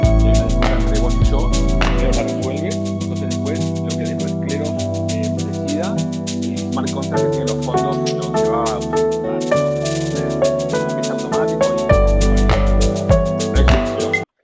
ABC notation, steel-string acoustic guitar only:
X:1
M:4/4
L:1/8
Q:1/4=101
K:Glyd
V:1 name="Steel-string acoustic guitar"
[A,,G,CE] C4 [G,CE] E C | G,,2 [G,B,E] B, E,2 G, E | G,,2 [G,B,E] B, E,2 G, E | D,2 [A,CF]2 A,2 A, F |
D,2 [A,CF] C A,2 A, F | G,, [G,B,G] G,2 E,2 [G,B,G] B, |]